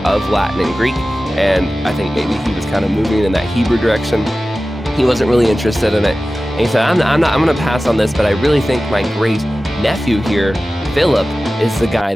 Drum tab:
CC |x---x---x-------|----------------|----------------|----------------|
RD |----------------|x-x-x-x-x-x-x-x-|x-x-x-x-x-x-x-x-|x-x-x-x-x-x-x-x-|
SD |----o-------o-oo|----o-------o---|----o-------o---|----o-------o---|
BD |o-o---o---o-----|o-----o-o-------|o-----o-o-------|o-----o-o-------|

CC |----------------|
RD |x-x-x-x-x-x-x-x-|
SD |----o-------o---|
BD |o-----o-o-----o-|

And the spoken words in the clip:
of Latin and Greek. And I think maybe he was kind of moving in that Hebrew direction. He wasn't really interested in it. And he said, I'm, I'm not, I'm going to pass on this, but I really think my great nephew here, Philip, is the guy